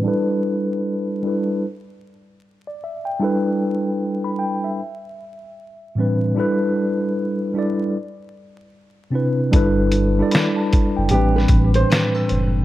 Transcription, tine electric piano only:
0.03 G3 D4 E4 A4
0.08 B4
1.22 G3 D4 E4 A4
1.27 B4
2.67 D5
2.84 E5
3.05 G5
3.19 G3 D4 E4 A4
3.24 B4
4.24 B5
4.39 G5
4.64 E5
5.95 A2 E3 G3 C4 D4
6.00 B4
6.35 G3 D4 E4 A4
6.40 B4
7.54 G3 D4 E4 A4
7.59 D5
9.10 C3 C4 D4 E4
9.15 B4
9.51 G3 D4 E4 A4
9.56 B4
10.18 G3 D4 E4 A4
10.22 D5
10.32 B5
10.56 A5
10.97 G5
11.10 A2 E3 G3 C4 D4
11.14 B4

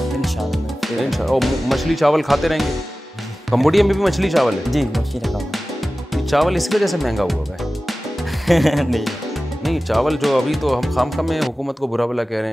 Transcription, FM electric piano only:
Already playing: B3 D4 F#4 B4
0.40 B3 D4 F#4 A4
1.41 B3 D4 F#4 A4
1.71 B3 D4 F#4
2.29 B3 D4 F#4 A4
2.59 B3 D4 F#4 A4
3.77 B3 D#4 F#4 G#4
4.22 B3 D#4 F#4 B4
4.51 B3 D#4 F#4 G#4
5.24 B3 D#4 F#4 G#4
5.69 B3 D#4 F#4 G#4
6.12 B3 D#4 F#4 G#4
6.57 B3 D#4 F#4 G#4
6.86 B3 D#4 F#4 G#4
7.59 B3 D#4 F#4 G#4
8.04 B3 D#4 F#4 G#4
8.48 B3 D4 F#4 A4
8.92 B3 D4 F#4 G#4
9.22 B3 D4 F#4 G#4
9.29 A4
9.95 B3 D4 F#4 A4
10.40 B3 D4 F#4 A4
10.83 B3 D4 F#4 A4
11.28 B3 D4 F#4 A4

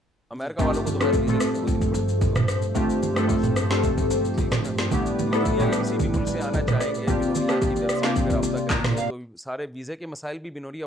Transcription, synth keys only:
0.58 A3 C4 D4 F4 G4
1.00 A3 C4 D4 F4 A4
1.27 A3 C4 D4 F4 A4
2.75 A3 C4 D4 F4 G4
3.16 A3 C4 D4 F4 A4
3.70 A3 C4 D4 F4 A4
4.91 A3 B3 D4 E4 G4
5.32 A3 B3 D4 E4 A4
5.59 A3 B3 C#4 E4 G4
5.67 D4
7.07 A#3 C4 D4 F4 G4
7.48 A#3 C4 D4 F4 G4
8.02 A#3 C4 D4 F4 G4
8.71 A#5
8.98 F5

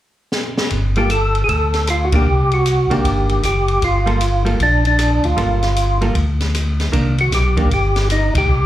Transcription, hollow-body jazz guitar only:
0.97 G3 A#3 F4 A4
2.13 D#3 A#3 D4
2.90 D#3 A#3 D4
4.06 G3 A#3 F4 A4
4.45 G3 A#3 F4 A4
5.37 G3 A#3 F4 A4
6.01 G3 A#3 F4 A4
6.92 D#3 A#3 D4
7.57 D#3 A#3 D4

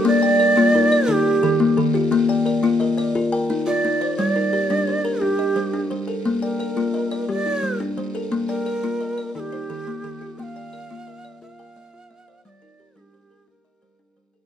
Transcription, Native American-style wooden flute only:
0.08 D5
1.11 G4
3.66 D5
4.17 C#5
4.28 D5
5.20 G4
6.42 A#4
7.30 D5
8.48 A#4
9.35 A4
9.40 G4
10.39 G5
10.43 F5
11.42 F5
12.46 D5 D#5
12.98 G4
13.49 A#4

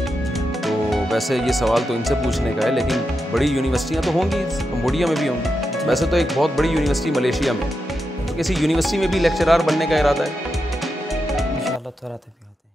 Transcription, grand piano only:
Already playing: C#5
0.63 E5
0.92 F#5
1.43 F5
1.50 F#5
2.06 E5
2.63 E5
2.92 C#5
4.32 C#5
5.17 D#5
5.45 E5
5.74 C#5
6.58 B4
8.85 G#5
9.96 F#5
11.09 D#5
11.35 E5 F#5
11.66 E5

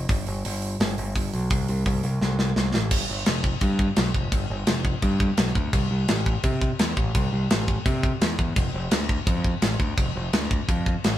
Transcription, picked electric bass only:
0.09 G1
0.27 G1
0.45 G1
0.80 G1
0.98 G1
1.16 G1
1.33 B1
1.51 C2
1.69 C2
1.86 C2
2.04 C2
2.21 C2
2.57 C2
2.75 A1
2.91 G1
3.09 G1
3.27 F1
3.61 G2
3.98 B1
4.14 F1
4.32 G1
4.50 G1
4.68 F1
5.03 G2
5.38 B1
5.56 D2
5.73 C2
5.91 C2
6.08 A1
6.44 C3
6.80 E2
6.97 A1
7.15 C2
7.33 C2
7.51 A1
7.86 C3
8.21 E2
8.39 E2
8.56 F1
8.74 F1
8.92 D2
9.27 F2
9.62 A1
9.79 D2
9.98 F1
10.16 F1
10.33 D2
10.68 F2
11.05 A1

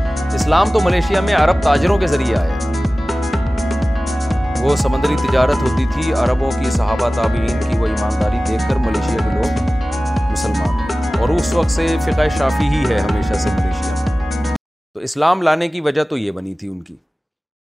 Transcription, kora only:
Already playing: C#4 D#4 G#4
0.05 G#3
0.16 F#4
0.54 G#4
0.78 E4
1.03 E4
1.27 G#4
1.38 C#4
1.63 G#4
1.87 G#4
2.00 G#3
2.12 F#4
2.49 G#4
2.74 E4
2.98 E4
3.22 G#4
3.33 C#4
3.58 G#4
3.82 G#4
3.95 G#3
4.07 F#4
4.44 G#4
4.68 E4
4.93 E4
5.17 G#4
5.28 C#4
5.53 G#4
5.77 G#4
5.91 G#3
6.02 F#4
6.39 G#4
6.64 E4
6.88 E4
7.12 G#4
7.24 C#4
7.48 G#4
7.72 G#4
7.86 G#3
7.97 F#4
8.35 G#4
8.59 D#4
8.83 D#4
9.08 G#4
9.19 C#4
9.43 G#4
9.68 G#4
9.81 G#3
9.92 F#4
10.30 G#4
10.54 D#4
10.79 D#4
11.03 G#4
11.14 C#4
11.38 G#4
11.63 G#4
11.76 G#3
11.87 F#4
12.25 G#4
12.49 D#4
12.74 D#4
12.98 G#4
13.09 C#4
13.33 G#4
13.58 G#4
13.71 G#3
13.82 F#4
14.20 G#4
14.44 D#4

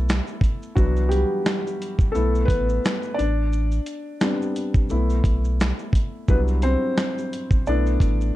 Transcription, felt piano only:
Already playing: A3 B3 E4 A4
0.75 E3 F#3 B3 D4 E4 F#4
1.09 G3 G4
2.12 A3 B3 E4 A4
2.45 B4
2.50 B3
3.15 D4 D5
4.21 G3 B3 C4 D4
4.90 A3 B3 E4
6.29 F#3 G3 B3 D4 E4 B4
6.63 C4 C5
7.67 A3 B3 D4 E4 D5

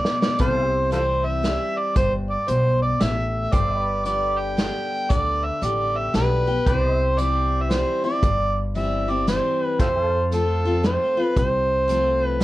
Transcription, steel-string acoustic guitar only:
Already playing: B2
0.39 C3
0.91 E3 G3 C4 E4
1.43 E3 G3 C4 E4
1.96 G2
2.48 B2
3.01 A2
3.53 G2
4.05 D3 G3 B3 G4
4.57 D3 G3 B3 G4
5.10 D3
5.61 D3 G3 B3 G4
6.14 D3 G3 B3 G4
6.47 B3 G4
6.67 C3
7.18 E3 G3 C4 E4
7.70 E3 G3 C4 E4
8.04 C4 E4
8.24 G2
8.75 E3 G3 C4 E4
9.08 C4 E4
9.27 E3 G3 C4 E4
9.80 F2
10.31 F3 A3 C4 F4
10.65 C4 F4
10.83 F3 A3 C4 F4
11.17 C4 F4
11.36 C3
11.88 F3 A3 C4 F4
12.40 F3

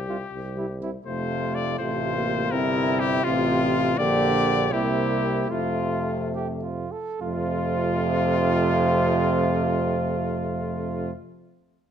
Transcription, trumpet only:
Already playing: G4
1.06 C5
1.55 D5
1.79 C5
2.51 A#4
3.00 G4
3.24 F4
3.98 D5
4.72 G4
5.50 F4
7.21 F4

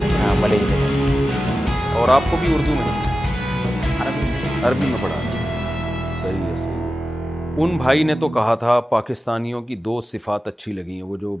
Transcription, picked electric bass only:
0.10 B1
0.30 B1
0.50 D#2
0.69 C#2
0.89 C#2
1.08 C#2
1.28 B1
1.48 A2
1.67 E1
1.86 E1
2.07 E1
2.27 E1
2.46 C#2
2.66 E1
2.85 E1
3.05 E1
3.25 B1
3.44 B1
3.64 B1
3.83 C#2
4.03 B2
4.22 C#2
4.43 C#2
4.62 F#2
4.82 E1

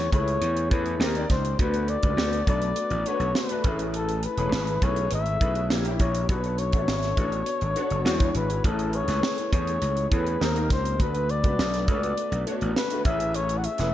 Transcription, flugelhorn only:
Already playing: C#5
0.13 C#5
0.72 B4
1.02 A#4
1.31 C5
1.60 B4
1.89 D5
2.49 D5
3.07 C#5
3.36 B4
3.95 A4
4.25 B4
4.84 C#5
5.14 E5
6.00 C#5
6.30 B4
6.59 C#5
8.36 B4
8.65 A4
8.95 C#5
9.53 C#5
10.14 B4
10.42 A#4
10.72 C5
11.02 B4
11.31 D5
11.90 D5
12.77 B4
13.05 E5
13.35 C#5
13.58 F#5
13.65 E5

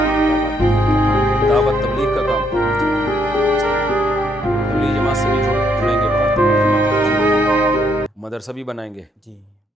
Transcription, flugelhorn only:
0.06 G4
0.61 G#4
1.71 C5
1.99 D5
2.27 C5
2.54 A#4
3.07 G#4
3.34 G4
3.62 A#4
3.88 G#4
4.16 G4
4.42 F4
5.53 D5
5.81 D#5
6.08 D5
6.37 C5
6.91 A#4
7.20 G#4
7.46 C5
7.76 A#4

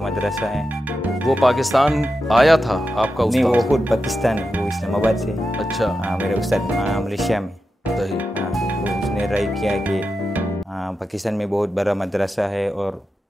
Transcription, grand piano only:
0.04 A#3 C4 F4 A4
0.88 A#3 C4 F4 A4
0.96 A#3 C4 F4 A4
1.20 A#3 C4 F4 A4
1.37 A#3 C#4 E4 G#4
2.21 A#3 C#4 E4 G#4
2.29 A#3 C#4 E4 G#4
2.53 A#3 C#4 E4 F#4
2.70 A#3 C#4 D#4 F#4
3.54 A#3 C#4 D#4 G#4
3.62 A#3 C#4 D#4 F#4
3.88 A#3 C#4 D#4 F#4
4.04 A#3 D4 D#4 G4
4.87 A3 D4 D#4 G4
4.95 A3 D4 D#4 F4
5.20 A3 D4 D#4 G4
5.37 A3 C4 D4 F4
6.20 A3 C4 D4 F4
6.28 A3 C4 D4 F4
6.53 A3 C4 D4 F4
6.69 A#3 D4 F4
6.86 A#3 D4 F4
7.18 A#3 D4 F4
7.85 A#3 D4 F4
8.11 G3 A#3 C4 F4
8.35 G3 A#3 C4 F4
8.61 G3 A#3 C4 F4
8.77 G3 A#3 C4 F4
9.02 G3 A#3 C4 D4
9.45 G3 A#3 D4 E4
9.69 G3 A#3 D4 G4
10.19 G3 A#3 D4 E4
10.35 G3 A#3 D4 G4

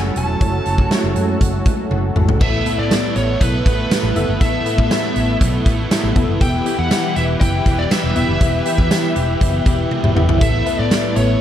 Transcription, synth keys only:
Already playing: A3 E4 F#4 C#5
0.41 A3 E4 F#4 C#5
0.90 G#3 E4 F#4 C#5
0.96 A3
1.91 C#5 F#5
2.16 E4 A4
2.41 A2 B3 E4 A4 E5
2.66 B3 E4 A4 E5
4.15 B3 E4 A4 E5
4.40 A2 B3 E4 A4 E5
4.66 B3 E4 A4 E5
6.16 B3 E4 A4 E5
6.41 E3 B3 E4 G4 E5
6.66 B3 E4 G4 E5
8.16 B3 E4 G4 E5
8.41 E3 B3 E4 G4 E5
8.66 B3 E4 G4 G5
10.16 B3 E4 G4 E5
10.41 A2 B3 E4 A4 E5
10.66 B3 E4 A4 B4

